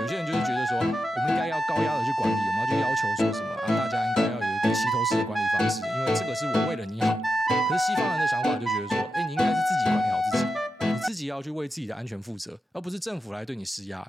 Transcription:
0.08 E5
0.32 E2 B2 E3 G#3 B3 E4
0.44 F#5
0.56 G#5
0.68 F#5
0.80 E2 B2 E3 G#3 B3 E4 E5
0.93 D5
1.04 E5
1.16 F#5
1.28 E2 B2 E3 G#3 B3 E4
1.40 G#5
1.52 A5
1.75 A2 E3 A3 C#4 E4
2.23 A2 E3 A3 C#4 E4
2.70 A2 E3 A3 C#4 E4
3.18 A2 E3 A3 C#4 E4 E5
3.33 D5
3.57 C#5
3.67 A2 E3 A3 C#4 E4 E5
3.93 F#5
4.16 A2 E3 A3 C#4 E4 E5
4.41 G#5
4.63 A2 E3 A3 C#4 E4 A5
4.87 B5
5.10 A2 E3 A3 C#4 E4 A5
5.35 G#5
5.59 A2 E3 A3 D4 F#4 F#5
5.83 E5
6.06 A2 E3 A3 D4 F#4
6.54 A2 E3 A3 D4 F#4
7.01 A2 E3 A3 D4 F#4 F#5
7.24 A5
7.47 B2 D3 B3 D4 F#4 B5
7.72 F#5
7.95 B2 D3 B3 D4 F#4 A5
8.18 G#5
8.43 B2 D3 B3 D4 F#4 F#5
8.66 B5
8.90 B2 D3 B3 D4 F#4 A5
9.14 G#5
9.37 E2 B2 E3 G#3 B3 F#4 F#5
9.85 E2 B2 E3 G#3 B3 F#4
10.31 E2 B2 E3 G#3 B3 F#4 E5
10.55 D5
10.80 E2 B2 E3 G#3 B3 F#4 E5
11.03 F#5

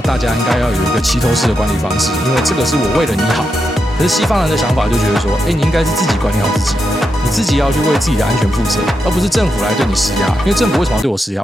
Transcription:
Already playing: F#4
0.04 D#2 D#3 F#3 A#3 D#4 F#4 A#4 D#5 D#6, kick, closed hi-hat, shaker
0.28 D#2, open hi-hat, shaker
0.39 A#3 D#4 F#4 A#4 D#5 D#6, closed hi-hat, shaker
0.51 D#2, kick, clap, closed hi-hat, shaker
0.63 open hi-hat, high woodblock
0.74 D#2, open hi-hat, shaker
0.86 A#3 D#4 F#4 A#4 D#5 D#6, closed hi-hat, shaker
0.97 D#1, kick, closed hi-hat, shaker
1.09 high woodblock
1.21 D#2 A#3 D#4 F#4 A#4 G#5 G#6, open hi-hat, shaker
1.32 closed hi-hat, shaker
1.44 D#2, kick, clap, closed hi-hat, shaker
1.56 A#3 D#4 F#4 A#4 D#5 D#6
1.67 D#2, open hi-hat, shaker
1.79 closed hi-hat, shaker
1.90 D#2 A#3 D#4 F#4 A#4 D#5 D#6, closed hi-hat, shaker
2.02 closed hi-hat
2.14 D#2, open hi-hat, shaker
2.25 A#3 D#4 F#4 A#4 D#5 D#6, closed hi-hat, shaker
2.37 D#2, clap, closed hi-hat, shaker
2.49 closed hi-hat, high woodblock
2.60 D#2, open hi-hat, shaker
2.72 A#3 D#4 F#4 A#4 D#5 D#6, closed hi-hat, shaker
2.83 D#1, closed hi-hat, shaker
2.95 clap, closed hi-hat, high woodblock
3.07 D#2, open hi-hat, shaker
3.18 A#3 D#4 F#4 A#4 F#5 F#6, open hi-hat, shaker
3.30 D#2, clap, closed hi-hat, shaker
3.42 closed hi-hat
3.53 D#1 A#3 D#4 F#4 A#4 F#5 F#6, open hi-hat, shaker
3.65 closed hi-hat, shaker
3.76 G#1 B2 G#3 B3 D#4 G#4 B4 B5, kick, closed hi-hat, shaker
4.00 G#1, open hi-hat, shaker
4.11 G#3 B3 D#4 G#4 B4 B5, closed hi-hat, shaker
4.23 G#1, kick, clap, closed hi-hat, shaker
4.35 open hi-hat, high woodblock
4.46 G#1, open hi-hat, shaker
4.58 G#3 B3 D#4 G#4 B4 B5, closed hi-hat, shaker
4.69 G#2, kick, closed hi-hat, shaker
4.81 high woodblock
4.93 G#1 G#3 B3 D#4 G#4 D#5 D#6, open hi-hat, shaker
5.04 closed hi-hat, shaker
5.16 G#1, kick, clap, closed hi-hat, shaker
5.28 G#3 B3 D#4 G#4 B4 B5
5.39 G#1, open hi-hat, shaker
5.51 closed hi-hat, shaker
5.62 G#1 G#3 B3 D#4 G#4 B4 B5, kick, closed hi-hat, shaker
5.74 closed hi-hat
5.86 G#1, open hi-hat, shaker
5.97 G#3 B3 D#4 G#4 B4 B5, closed hi-hat, shaker
6.09 G#1, kick, clap, closed hi-hat, shaker
6.21 closed hi-hat, high woodblock
6.32 G#1, open hi-hat, shaker
6.44 G#3 B3 D#4 G#4 B4 B5, closed hi-hat, shaker
6.56 G#2, kick, closed hi-hat, shaker
6.67 clap, high woodblock
6.79 G#1 G#3 B3 D#4 G#4 D#5 D#6, open hi-hat, shaker
6.90 open hi-hat, shaker
7.02 G#1, kick, clap, closed hi-hat, shaker
7.14 G#3 B3 D#4 G#4 B4 B5, closed hi-hat
7.25 G#1, open hi-hat, shaker
7.37 closed hi-hat, shaker
7.49 G#1 G#3 B3 D#4 G#4 B4 B5, kick, closed hi-hat, shaker
7.72 G#1, open hi-hat, shaker
7.83 G#3 B3 D#4 G#4 B4 B5, closed hi-hat, shaker
7.95 G#1, kick, clap, closed hi-hat, shaker
8.07 open hi-hat, high woodblock
8.18 G#1, open hi-hat, shaker
8.30 G#3 B3 D#4 G#4 B4 B5, closed hi-hat, shaker
8.42 G#2, kick, closed hi-hat, shaker
8.53 high woodblock
8.65 G#1 G#3 B3 D#4 G#4 D#5 D#6, open hi-hat, shaker
8.77 closed hi-hat, shaker
8.88 G#1, kick, clap, closed hi-hat, shaker
9.00 G#3 B3 D#4 G#4 B4 B5
9.11 G#1, open hi-hat, shaker
9.23 closed hi-hat, shaker
9.35 G#1 G#3 B3 D#4 G#4 B4 B5, kick, closed hi-hat, shaker
9.46 closed hi-hat
9.58 G#1, open hi-hat, shaker
9.70 G#3 B3 D#4 G#4 B4 B5, closed hi-hat, shaker
9.81 G#1, kick, clap, closed hi-hat, shaker
9.93 closed hi-hat, high woodblock
10.04 G#1, open hi-hat, shaker
10.16 G#3 B3 D#4 G#4 B4 B5, closed hi-hat, shaker
10.28 G#2, kick, closed hi-hat, shaker
10.39 clap, high woodblock
10.51 G#1 G#3 B3 D#4 G#4 D#5 D#6, open hi-hat, shaker
10.63 open hi-hat, shaker
10.74 G#1, kick, clap, closed hi-hat, shaker
10.86 G#3 B3 D#4 G#4 B4 B5, closed hi-hat
10.97 G#2, open hi-hat, shaker

